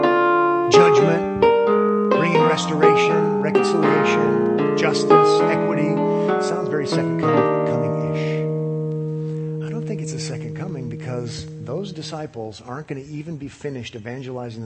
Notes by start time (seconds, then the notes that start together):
Already playing: D3 F#3 C4 D4
0.03 F4
0.74 F#3 G#4
0.97 G3 D4 G4
1.42 A#4
1.67 G#3
2.11 G3 C5
2.35 A#4
2.40 F2 C4 D#4
2.83 G#4
3.10 G2
3.55 G#2 G4
3.83 A#2 F3 G#3 F4
4.58 D3
5.10 D#3 G#4
5.39 E3 G#3 D4
5.97 D4
6.28 F#3
6.92 E3
7.23 D#3
7.28 A#3
7.33 D4 G4